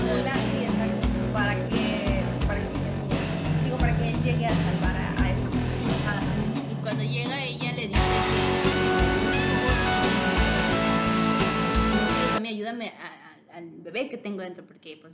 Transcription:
0.00 0.21 B1 medium
0.00 0.30 B2 medium
0.00 0.30 F#3 medium
0.00 snare soft
0.00 open hi-hat soft
0.32 0.55 B1 medium
0.32 0.64 B2 medium
0.32 0.65 G#3 medium
0.32 snare loud
0.32 open hi-hat medium
0.67 0.89 B1 medium
0.67 0.99 B2 medium
0.67 0.99 G#3 medium
0.67 open hi-hat soft
1.02 1.24 B1 medium
1.02 1.34 B2 medium
1.02 1.34 G#3 medium
1.02 kick medium
1.02 open hi-hat medium
1.36 1.58 B1 medium
1.36 1.68 B2 medium
1.36 1.68 G#3 medium
1.36 open hi-hat soft
1.70 1.93 B1 medium
1.70 2.03 B2 medium
1.70 2.03 A3 medium
1.70 snare medium
1.70 open hi-hat medium
2.05 2.28 B1 medium
2.05 2.37 B2 medium
2.05 2.38 A3 medium
2.05 kick medium
2.05 open hi-hat soft
2.40 2.63 F#1 medium
2.40 2.72 F#2 medium
2.40 2.72 C#3 medium
2.40 kick medium
2.40 open hi-hat medium
2.75 2.97 F#1 medium
2.75 3.07 F#2 medium
2.75 3.07 C#3 medium
2.75 open hi-hat soft
3.09 3.31 F#1 medium
3.09 3.41 F#2 medium
3.09 3.42 D#3 medium
3.09 snare loud
3.09 open hi-hat medium
3.44 3.66 F#1 medium
3.44 3.76 F#2 medium
3.44 3.77 D#3 medium
3.44 open hi-hat soft
3.78 4.01 F#1 medium
3.78 4.10 F#2 medium
3.78 4.11 D#3 medium
3.78 kick medium
3.78 open hi-hat medium
4.13 4.35 F#1 medium
4.13 4.45 F#2 medium
4.13 4.46 D#3 medium
4.13 open hi-hat soft
4.48 4.70 F#1 medium
4.48 4.80 F#2 medium
4.48 4.80 E3 medium
4.48 snare medium
4.48 open hi-hat medium
4.83 5.05 F#1 medium
4.83 5.15 F#2 medium
4.83 5.15 E3 medium
4.83 kick medium
4.83 open hi-hat soft
5.17 5.40 E1 medium
5.17 5.49 E2 medium
5.17 5.49 B2 medium
5.17 kick medium
5.17 open hi-hat medium
5.52 5.74 E1 medium
5.52 5.84 E2 medium
5.52 5.84 B2 medium
5.52 snare soft
5.52 open hi-hat soft
5.86 6.09 E1 medium
5.86 6.18 E2 medium
5.86 6.18 C#3 medium
5.86 snare loud
5.86 open hi-hat medium
6.22 6.43 E1 medium
6.22 6.53 E2 medium
6.22 6.54 C#3 medium
6.22 open hi-hat soft
6.55 6.88 E2 medium
6.55 6.87 C#3 medium
6.91 7.22 E2 medium
6.91 7.23 C#3 medium
7.25 7.57 E2 medium
7.25 7.57 D3 medium
7.60 7.92 E2 medium
7.60 7.92 D3 medium
7.93 8.19 F#1 loud
7.93 9.66 F#2 medium
7.93 9.66 C#3 medium
7.93 9.65 F#3 medium
7.93 8.96 F#3 medium
7.93 9.69 A3 medium
7.93 10.35 A3 medium
7.93 10.34 C#4 medium
7.93 9.00 C#4 loud
7.93 9.68 C#4 loud
7.93 10.34 F#4 medium
7.93 8.97 F#4 loud
7.93 9.65 F#4 medium
7.93 8.97 A4 loud
7.93 10.35 C#5 medium
7.93 kick loud
7.93 crash loud
8.29 8.53 F#1 medium
8.29 ride medium
8.64 8.88 F#1 medium
8.64 9.37 F#5 loud
8.64 snare loud
8.64 ride medium
8.98 9.23 F#1 medium
8.98 10.00 F#3 medium
8.98 10.03 C#4 medium
8.98 10.01 F#4 medium
8.98 10.04 A4 medium
8.98 kick medium
8.98 ride medium
9.33 9.57 F#1 medium
9.33 9.73 A5 loud
9.33 ride loud
9.66 9.92 F#1 medium
9.66 10.01 F#2 medium
9.66 10.01 C#3 medium
9.66 10.00 F#3 medium
9.66 10.02 A3 medium
9.66 10.03 C#4 medium
9.66 10.00 F#4 medium
9.66 kick medium
9.66 ride medium
9.73 9.87 G#5 loud
9.86 10.37 F#5 medium
10.01 10.26 B1 loud
10.01 10.35 F#2 medium
10.01 10.35 C#3 medium
10.01 10.34 F#3 medium
10.01 10.35 F#3 medium
10.01 10.37 A3 medium
10.01 10.37 C#4 medium
10.01 10.38 C#4 medium
10.01 10.36 F#4 medium
10.01 10.39 A4 medium
10.01 snare loud
10.01 ride medium
10.35 10.61 A1 medium
10.35 12.07 A2 medium
10.35 12.07 E3 medium
10.35 11.40 A3 medium
10.35 12.38 A3 medium
10.35 12.10 A3 medium
10.35 11.41 C#4 medium
10.35 12.38 C#4 medium
10.35 12.11 C#4 loud
10.35 12.38 E4 medium
10.35 11.39 E4 medium
10.35 12.11 A4 loud
10.35 11.43 A4 loud
10.35 12.38 C#5 medium
10.35 10.72 F#5 medium
10.35 kick loud
10.35 crash medium
10.71 10.95 A1 loud
10.71 11.40 E5 loud
11.06 11.29 A1 medium
11.06 ride medium
11.39 11.64 A1 medium
11.39 12.38 A3 medium
11.39 12.38 C#4 medium
11.39 12.38 E4 medium
11.39 12.38 A4 medium
11.39 11.93 E5 medium
11.39 snare loud
11.39 ride loud
11.74 11.99 A1 medium
11.74 kick medium
11.74 ride medium
11.93 12.09 F#5 medium
12.08 12.33 A1 medium
12.08 12.38 A2 medium
12.08 12.38 E3 medium
12.08 12.38 A3 medium
12.08 12.38 C#4 medium
12.08 12.38 A4 medium
12.08 12.38 E5 medium
12.08 ride loud

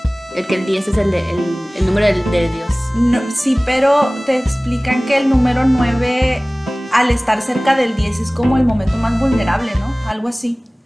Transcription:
0.05 0.77 E5 loud
0.05 kick loud
0.05 closed hi-hat medium
0.32 0.39 G4 soft
0.32 0.39 C5 soft
0.49 0.68 G3 medium
0.49 0.68 C4 medium
0.49 0.68 E4 medium
0.49 0.69 G4 medium
0.49 0.69 C5 loud
0.49 closed hi-hat medium
0.75 0.93 D5 medium
0.93 1.34 E2 medium
0.93 1.39 C5 medium
0.93 kick loud
0.93 cross-stick loud
0.93 closed hi-hat medium
1.19 closed hi-hat medium
1.37 1.56 G3 medium
1.37 1.56 C4 medium
1.37 1.57 E4 medium
1.37 1.83 G4 medium
1.37 1.57 G4 medium
1.37 1.57 C5 loud
1.37 open hi-hat medium
1.63 closed hi-hat soft
1.81 2.22 A1 loud
1.81 2.71 A4 medium
1.81 kick loud
1.81 closed hi-hat medium
2.25 2.50 A1 loud
2.25 2.44 A3 medium
2.25 2.44 C4 medium
2.25 2.45 E4 medium
2.25 2.45 A4 medium
2.25 2.45 C5 loud
2.25 closed hi-hat medium
2.51 cross-stick medium
2.51 closed hi-hat medium
2.69 3.10 B1 medium
2.69 3.42 C5 medium
2.69 kick loud
2.69 cross-stick loud
2.69 closed hi-hat medium
2.95 closed hi-hat medium
3.13 3.32 A3 medium
3.13 3.32 C4 medium
3.13 3.33 E4 medium
3.13 3.32 E4 medium
3.13 3.33 A4 medium
3.13 3.33 C5 medium
3.13 closed hi-hat medium
3.40 3.60 D5 medium
3.40 closed hi-hat soft
3.57 4.90 E5 loud
3.57 kick loud
3.57 closed hi-hat medium
3.84 3.91 A4 soft
3.84 3.91 C5 soft
4.01 4.20 A3 medium
4.01 4.21 C4 medium
4.01 4.21 E4 medium
4.01 4.21 A4 medium
4.01 4.21 C5 loud
4.01 closed hi-hat medium
4.45 4.86 C2 medium
4.45 kick loud
4.45 cross-stick loud
4.45 closed hi-hat medium
4.72 closed hi-hat medium
4.89 5.09 A3 medium
4.89 5.09 C4 medium
4.89 5.09 E4 medium
4.89 5.36 G4 medium
4.89 5.09 A4 medium
4.89 5.10 C5 loud
4.89 open hi-hat medium
5.16 5.29 E4 medium
5.16 5.30 A4 medium
5.16 5.30 C5 medium
5.16 closed hi-hat soft
5.33 5.74 C2 loud
5.33 6.25 A4 medium
5.33 kick loud
5.33 closed hi-hat medium
5.78 6.03 C2 medium
5.78 5.97 G3 medium
5.78 5.97 C4 medium
5.78 5.98 E4 medium
5.78 5.97 E4 medium
5.78 5.98 G4 medium
5.78 5.98 C5 medium
5.78 closed hi-hat medium
6.04 cross-stick medium
6.04 closed hi-hat medium
6.22 6.63 D2 medium
6.22 6.95 G4 medium
6.22 kick loud
6.22 cross-stick loud
6.22 closed hi-hat medium
6.48 closed hi-hat medium
6.66 6.85 G3 medium
6.66 6.85 C4 medium
6.66 6.86 E4 medium
6.66 6.86 G4 medium
6.66 6.86 C5 loud
6.66 closed hi-hat medium
6.92 closed hi-hat medium
7.10 8.39 C5 medium
7.10 kick loud
7.10 closed hi-hat medium
7.38 7.44 G4 soft
7.38 7.44 C5 soft
7.55 7.73 G3 medium
7.55 7.74 C4 medium
7.55 7.74 E4 medium
7.55 7.74 G4 medium
7.55 7.75 C5 loud
7.55 closed hi-hat medium
7.99 8.39 E2 medium
7.99 kick loud
7.99 high tom medium
8.43 8.84 G1 medium
8.43 8.62 G3 medium
8.43 8.62 C4 medium
8.43 8.62 E4 medium
8.43 8.62 E4 loud
8.43 8.62 G4 medium
8.43 8.63 C5 loud
8.43 mid tom medium
8.69 floor tom medium
8.87 9.27 A1 loud
8.87 9.53 E5 loud
8.87 kick loud
8.87 crash medium
9.31 9.56 A1 loud
9.31 9.50 A3 medium
9.31 9.50 C4 medium
9.31 9.51 E4 medium
9.31 9.51 A4 medium
9.31 9.51 C5 medium
9.31 closed hi-hat medium
9.57 9.78 D5 medium
9.57 closed hi-hat medium
9.75 10.11 B1 medium
9.75 10.11 C5 medium
9.75 kick loud
9.75 cross-stick loud
9.75 closed hi-hat medium
10.01 closed hi-hat medium

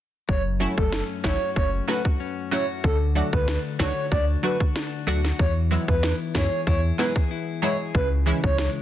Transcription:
0.29 0.67 F#1 loud
0.29 2.84 F#2 medium
0.29 0.42 C#5 loud
0.29 kick loud
0.60 0.74 F#3 medium
0.60 0.74 A3 medium
0.60 3.15 A3 medium
0.60 0.74 C#4 medium
0.60 0.75 E4 medium
0.77 1.02 F#1 medium
0.77 1.04 A4 medium
0.77 kick loud
0.92 1.55 C#4 medium
0.92 snare loud
1.24 1.37 G#1 medium
1.24 1.38 F#3 medium
1.24 1.38 A3 medium
1.24 1.38 C#4 medium
1.24 1.38 E4 medium
1.24 1.88 F#4 medium
1.24 1.50 C#5 medium
1.24 kick loud
1.24 snare loud
1.56 1.81 F#1 loud
1.56 2.19 C#4 medium
1.56 1.70 C#5 medium
1.56 kick loud
1.88 2.01 F#3 medium
1.88 2.02 A3 medium
1.88 2.02 C#4 medium
1.88 2.52 F#4 medium
1.88 2.02 F#4 medium
1.88 2.02 B4 medium
1.88 snare medium
2.05 kick medium
2.20 2.91 C#4 medium
2.51 2.65 F#3 medium
2.51 2.66 A3 medium
2.51 2.66 C#4 medium
2.51 2.66 E4 medium
2.51 3.79 F#4 medium
2.51 2.66 C#5 medium
2.84 3.22 D2 loud
2.84 5.39 D3 medium
2.84 2.98 A4 loud
2.84 kick loud
3.15 3.29 F#3 medium
3.15 3.29 A3 medium
3.15 5.46 A3 medium
3.15 3.30 D4 medium
3.15 3.30 F#4 medium
3.33 3.58 D2 loud
3.33 3.59 B4 medium
3.33 kick medium
3.48 4.10 D4 medium
3.48 snare loud
3.79 3.93 C#2 medium
3.79 3.93 F#3 medium
3.79 3.93 A3 medium
3.79 3.93 D4 medium
3.79 4.43 F#4 medium
3.79 3.94 F#4 medium
3.79 4.06 C#5 medium
3.79 kick loud
3.79 snare loud
4.12 4.36 D2 loud
4.12 4.74 D4 medium
4.12 4.25 D5 medium
4.12 kick loud
4.43 4.57 F#3 medium
4.43 4.57 A3 medium
4.43 4.57 D4 medium
4.43 5.07 F#4 medium
4.43 4.58 F#4 medium
4.43 4.57 B4 medium
4.60 kick medium
4.76 5.46 D4 medium
4.76 snare loud
5.07 5.32 D2 medium
5.07 5.21 F#3 medium
5.07 5.21 A3 medium
5.07 5.21 D4 medium
5.07 6.06 F#4 medium
5.07 5.21 F#4 medium
5.25 snare medium
5.39 5.77 E2 loud
5.39 7.94 E3 medium
5.39 5.53 C#5 loud
5.39 kick loud
5.71 5.84 F#3 medium
5.71 5.85 G#3 medium
5.71 8.01 B3 medium
5.71 5.85 B3 medium
5.71 5.85 E4 medium
5.88 6.13 E2 loud
5.88 6.14 B4 medium
5.88 kick medium
6.03 6.67 E4 medium
6.03 snare loud
6.34 6.48 F#2 medium
6.34 6.48 F#3 medium
6.34 6.49 G#3 medium
6.34 6.49 B3 medium
6.34 6.49 E4 medium
6.34 6.99 G#4 medium
6.34 6.61 C#5 medium
6.34 kick medium
6.34 snare loud
6.67 6.92 E2 loud
6.67 7.30 E4 medium
6.67 6.81 C#5 loud
6.67 kick loud
6.98 7.12 F#3 medium
6.98 7.12 G#3 medium
6.98 7.13 B3 medium
6.98 7.13 E4 medium
6.98 7.62 G#4 medium
6.98 7.13 B4 medium
6.98 snare medium
7.16 kick medium
7.31 8.81 E4 medium
7.62 7.76 F#3 medium
7.62 7.76 G#3 medium
7.62 7.76 B3 medium
7.62 7.77 E4 medium
7.62 8.81 G#4 medium
7.62 7.77 C#5 medium
7.95 8.33 C#2 loud
7.95 8.81 C#3 medium
7.95 8.08 B4 loud
7.95 kick loud
8.26 8.40 E3 medium
8.26 8.81 E3 medium
8.26 8.40 G#3 medium
8.26 8.40 C#4 medium
8.26 8.41 E4 medium
8.44 8.68 C#2 loud
8.44 8.70 C#5 medium
8.44 kick loud
8.58 8.81 G#3 medium
8.58 snare loud

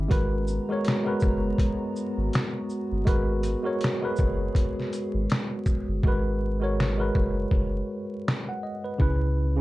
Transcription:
0.00 0.12 D#3 medium
0.00 0.12 C#4 medium
0.00 0.12 G4 medium
0.00 0.13 E5 loud
0.08 0.59 G#1 medium
0.08 0.60 G#3 medium
0.08 5.99 G#3 medium
0.08 5.99 B3 medium
0.08 0.60 F#4 medium
0.08 5.99 F#4 medium
0.08 0.61 A#4 medium
0.08 0.61 B4 loud
0.08 3.04 A#5 medium
0.08 kick loud
0.08 closed hi-hat medium
0.47 shaker medium
0.69 1.00 G#3 medium
0.69 1.01 F#4 medium
0.69 1.01 A#4 medium
0.69 1.02 C#5 medium
0.85 finger snap medium
0.85 snare medium
0.85 closed hi-hat medium
1.05 2.32 G#3 medium
1.05 2.32 F#4 medium
1.05 2.33 A#4 medium
1.05 2.33 B4 medium
1.20 1.53 F#1 medium
1.20 kick medium
1.20 shaker soft
1.58 kick medium
1.58 closed hi-hat medium
1.96 shaker soft
2.17 2.30 G#1 medium
2.33 finger snap medium
2.33 snare loud
2.33 closed hi-hat medium
2.69 shaker soft
2.92 3.04 G1 medium
3.05 3.55 G#1 loud
3.05 3.56 G#3 medium
3.05 3.57 F#4 medium
3.05 6.00 G#4 medium
3.05 3.57 A#4 medium
3.05 3.58 B4 loud
3.05 kick loud
3.05 closed hi-hat medium
3.43 closed hi-hat medium
3.43 shaker medium
3.63 3.96 G#3 medium
3.63 3.96 F#4 medium
3.63 3.97 A#4 medium
3.63 3.97 C#5 medium
3.81 finger snap medium
3.81 snare medium
3.81 closed hi-hat medium
4.01 5.28 G#3 medium
4.01 5.29 F#4 medium
4.01 5.29 A#4 medium
4.01 5.30 B4 loud
4.16 4.49 F#1 medium
4.16 kick medium
4.16 shaker medium
4.55 kick medium
4.55 closed hi-hat medium
4.80 snare soft
4.93 closed hi-hat soft
4.93 shaker soft
5.14 5.27 G#1 medium
5.30 finger snap loud
5.30 snare loud
5.30 closed hi-hat medium
5.66 kick medium
5.66 shaker soft
5.88 6.01 G1 medium
6.03 7.10 G#1 medium
6.03 6.54 G#3 medium
6.03 6.54 F#4 medium
6.03 6.55 A#4 medium
6.03 kick loud
6.08 6.56 B4 loud
6.60 6.92 G#3 medium
6.60 6.93 F#4 medium
6.60 6.93 A#4 medium
6.60 6.94 C#5 medium
6.80 finger snap medium
6.80 snare medium
6.98 8.25 G#3 medium
6.98 8.25 F#4 medium
6.98 7.89 A#4 medium
6.98 7.90 B4 medium
7.15 7.45 F#1 medium
7.15 kick medium
7.51 7.82 F#1 medium
7.51 kick medium
8.28 finger snap medium
8.28 snare loud
8.49 8.63 F#5 medium
8.63 8.83 D#5 medium
8.84 9.00 B4 medium
8.98 9.61 C#2 medium
8.98 9.49 C#3 medium
8.98 9.49 C#4 medium
8.98 9.50 E4 medium
8.98 9.51 B4 medium
8.98 kick loud
9.57 9.61 C#3 medium

